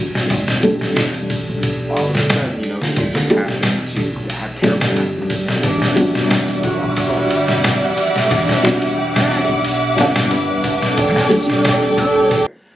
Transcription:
Already playing: felt piano G3 B3 D4 F#4
0.15 snare
0.30 fingered electric bass E1, kick, ride
0.48 snare
0.63 fingered electric bass B1, felt piano G3 A3 D4, ride
0.67 felt piano G4
0.81 fingered electric bass E1, snare
0.96 snare, ride
1.14 ride
1.30 kick, ride
1.49 fingered electric bass B1
1.63 kick, ride
1.97 fingered electric bass G1, ride
2.15 snare
2.30 snare, ride
2.49 fingered electric bass E1
2.63 ride
2.82 snare
2.96 fingered electric bass E1, kick, ride
3.15 snare
3.30 fingered electric bass B1, felt piano G3 A3 D4 G4, ride
3.48 fingered electric bass E1, snare
3.63 snare, ride
3.96 kick, ride
4.15 fingered electric bass B1
4.30 ride
4.62 fingered electric bass G1, felt piano G3 A3 D4, snare, ride
4.67 felt piano G4
4.81 snare
4.97 ride
5.16 fingered electric bass E1
5.30 kick, ride
5.48 snare
5.63 fingered electric bass E1, string section G3 E5 F#5 D6, harp D4, kick, ride, maracas
5.82 snare
5.96 fingered electric bass B1, felt piano G3 B3 D4, ride, maracas
6.00 felt piano F#4
6.15 fingered electric bass E1, snare, maracas
6.31 snare, ride, maracas
6.48 ride
6.63 harp F#4, kick, ride, maracas
6.82 fingered electric bass B1, maracas
6.97 kick, ride, maracas
7.30 fingered electric bass G1, ride, maracas
7.48 snare, maracas
7.64 snare, ride, maracas
7.83 fingered electric bass E1
7.97 ride, triangle, maracas
8.16 snare, maracas
8.31 fingered electric bass E1, harp D4, kick, ride, maracas
8.49 snare
8.63 fingered electric bass B1, felt piano G3 B3 D4 F#4, snare, maracas
8.82 fingered electric bass E1, ride, maracas
8.97 harp G4, maracas
9.16 snare
9.31 ride, triangle, maracas
9.49 fingered electric bass B1, maracas
9.64 ride, maracas
9.96 fingered electric bass G1, felt piano G3 B3 D4, harp D4, snare, ride, maracas
10.01 felt piano F#5
10.15 snare, triangle, maracas
10.31 harp B4, ride, maracas
10.50 fingered electric bass E1, triangle
10.63 harp D4, kick, ride, maracas
10.82 snare, maracas
10.97 fingered electric bass E1, harp D4, string section A4 D5 G5, kick, ride, maracas
11.16 snare
11.29 fingered electric bass B1, felt piano G3 A3 D4, ride, maracas
11.33 felt piano G4
11.49 fingered electric bass E1, snare, maracas
11.64 snare, ride, maracas
11.83 ride
11.97 harp A4, kick, ride, maracas
12.14 fingered electric bass B1, maracas
12.30 kick, ride, maracas

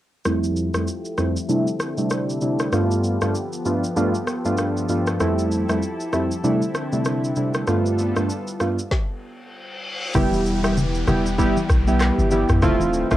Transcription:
0.25 synth keys F2 G3 A3 C4 E4, analog synth pad F3 A3 E4 G4, cross-stick, shaker
0.44 shaker
0.56 shaker
0.74 synth keys F2 G3 A3 C4 E4, cross-stick, shaker
0.88 shaker
1.05 shaker
1.18 synth keys F2 G3 A3 C4 E4, cross-stick, shaker
1.37 shaker
1.49 synth keys C3 G3 A3 D4 E4, analog synth pad D3 C4 A4, shaker
1.67 shaker
1.80 cross-stick, shaker
1.98 synth keys C3 G3 A3 D4 E4, shaker
2.10 cross-stick, shaker
2.30 shaker
2.41 synth keys C3 G3 A3 D4 E4, shaker
2.59 cross-stick, shaker
2.72 synth keys G2 A3 B3 D4 F4, analog synth pad F3 B3 G4 A4, cross-stick, shaker
2.91 shaker
3.04 shaker
3.21 synth keys G2 A3 B3 D4 F4, cross-stick, shaker
3.35 shaker
3.53 shaker
3.65 synth keys G2 A3 B3 D4 F4, shaker
3.84 shaker
3.96 synth keys G2 A3 B3 D4 F4, shaker
4.15 shaker
4.27 cross-stick, shaker
4.45 synth keys G2 A3 B3 D4 F4, shaker
4.58 cross-stick, shaker
4.77 shaker
4.89 synth keys G2 A3 B3 D4 F4, shaker
5.07 cross-stick, shaker
5.20 synth keys F2 G3 A3 C4 E4, analog synth pad E4, cross-stick, shaker
5.39 shaker
5.51 shaker
5.69 synth keys F2 G3 A3 C4 E4, cross-stick, shaker
5.83 shaker
6.00 shaker
6.13 synth keys F2 G3 A3 C4 E4, cross-stick, shaker
6.31 shaker
6.44 synth keys C3 G3 A3 D4 E4, analog synth pad D3 C4 E4, shaker
6.62 shaker
6.75 cross-stick, shaker
6.92 synth keys C3 G3 A3 D4 E4, shaker
7.05 cross-stick, shaker
7.24 shaker
7.36 synth keys C3 G3 A3 D4 E4, shaker
7.54 cross-stick, shaker
7.67 synth keys G2 A3 B3 D4 F4, analog synth pad G3 B3 F4 A4, cross-stick, shaker
7.86 shaker
7.99 shaker
8.16 synth keys G2 A3 B3 D4 F4, cross-stick, shaker
8.30 shaker
8.47 shaker
8.60 synth keys G2 A3 B3 D4 F4, cross-stick, shaker
8.79 shaker
8.91 kick, snare, reverse cymbal
10.15 sub bass E1, analog synth pad E3 G3 B3 G4, synth keys G3 B3 E4 G4, kick, cross-stick, downlifter, low conga, shaker
10.32 high conga, shaker
10.46 shaker
10.63 synth keys G3 B3 E4 G4, cross-stick, shaker
10.77 low conga, shaker
10.95 shaker
11.07 sub bass E1, synth keys G3 B3 E4 G4, cross-stick, high conga, low conga, shaker
11.26 shaker
11.38 synth keys G3 B3 E4 G4, kick, shaker
11.57 high conga, shaker
11.70 sub bass B1, kick, cross-stick, shaker
11.87 synth keys G3 B3 E4 G4, shaker
12.00 cross-stick, clap, shaker
12.18 sub bass G1, high conga, shaker
12.31 synth keys G3 B3 E4 G4, high conga, shaker
12.49 sub bass A1, cross-stick, mid tom, shaker
12.62 sub bass D1, analog synth pad D3 F3 A3 C4, synth keys A3 C4 E4 F4, kick, cross-stick, low conga, shaker
12.80 high conga, shaker
12.94 shaker
13.11 sub bass E1, synth keys A3 C4 E4 F4, kick, cross-stick, shaker

